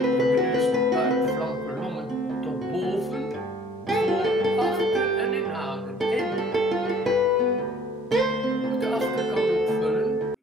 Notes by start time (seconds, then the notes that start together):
Already playing: D2 D3
0.00 C4 B4
0.18 D2 B4
0.37 F#4
0.53 C4 B4
0.72 D2 B4
0.92 F#4
1.04 C4
1.11 B4
1.24 D2
1.28 C5
1.77 D2
2.09 C4
2.29 D2
2.61 F#4
2.82 D2
3.13 A4
3.34 G2
3.87 G2 A4
4.08 F4
4.19 G3
4.24 A4
4.40 G2
4.44 A4
4.61 F4
4.71 G3
4.79 A4
4.92 G2 G4
5.25 G3
5.45 G2
6.00 G2 A4
6.19 F4
6.32 G3
6.38 A4
6.52 G2 A4
6.71 F4
6.85 G3
6.89 A4
7.05 G2 B4
7.39 B3
7.58 D2
8.11 D2 C5
8.43 C4
8.64 D2
8.82 A4
8.96 F#4
9.01 C5
9.15 D2 A4
9.36 A4
9.47 F#4
9.68 D2
10.21 D2